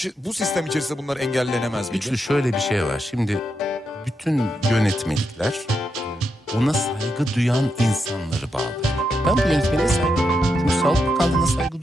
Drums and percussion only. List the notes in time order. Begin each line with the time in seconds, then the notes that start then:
4.63 shekere
4.89 shekere
5.17 shekere
5.43 shekere
5.69 shekere
5.95 shekere
6.21 shekere
6.49 shekere
6.74 shekere
7.00 shekere
7.27 shekere
7.54 shekere
7.79 shekere
8.06 shekere
8.32 shekere
8.58 shekere
8.84 kick, shekere
9.11 cross-stick, closed hi-hat, shekere
9.25 high conga
9.37 kick, shekere
9.50 cross-stick, shekere
9.63 closed hi-hat, low conga, shekere
9.78 shekere
9.89 kick, cross-stick, shekere
10.03 high conga
10.16 closed hi-hat, high conga, shekere
10.29 cross-stick, shekere
10.42 kick, shekere
10.55 high conga
10.67 cross-stick, closed hi-hat, low conga, shekere
10.94 kick, shekere
11.20 cross-stick, closed hi-hat, shekere
11.33 high conga
11.46 kick, shekere
11.60 cross-stick, shekere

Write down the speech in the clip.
bu sistem içerisinde bunlar engellenemez miydi? Güçlü şöyle bir şey var. Şimdi bütün yönetmelikler e, ona saygı duyan insanları bağlar. Ben bu yönetmeliğe saygı duyuyorum. Çünkü Sağlık Bakanlığı'na saygı